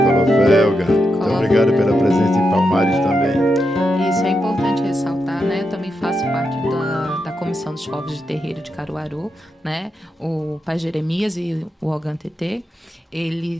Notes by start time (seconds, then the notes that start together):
Already playing: C3 A3 D4 G4 G5
0.09 F5
0.27 A3 D4 G4 E5
0.46 F3 A3 D4 G4 D5
0.88 A3 D4 G4
1.30 C3
1.49 A3 D4 G4
1.90 A#3 C#4 F4
2.10 F#3
2.33 G#5
2.56 A#5
2.71 A#3 C#4 F4 G5
2.92 C#3
2.96 G#5
3.10 F5
3.24 C#5
3.34 A#3 C#4 F4
3.38 A#4
3.57 C5
3.75 F#3 C#5
3.98 F5
4.16 A#3 C#4 F4
4.21 F#5
4.40 G#5
4.57 C#3 A#3 C#4 F4
4.62 A#5
5.40 F3 A3 D4 G4
6.01 A3 D4 G4 G5
6.22 C3 F5
6.44 A5
6.63 A3 D4 G4 C6
6.80 F6
6.93 E6
7.04 F3 D6
7.26 F5
7.46 A3 D4 G4 A5
7.66 C6
7.86 C3 A3 D4 G4 D6
8.08 A5
8.31 F5
8.50 D5
8.68 F#2 F3 A#3 C#4
8.73 C#5
9.30 F3 A#3 C#4
9.50 C#3
9.93 F3 A#3 C#4
10.34 F#2 C#6
10.56 C6
10.74 F3 A#3 C#4
10.79 A#5
10.98 G#5
11.16 C#3 F3 A#3 C#4 A#5
11.38 F#5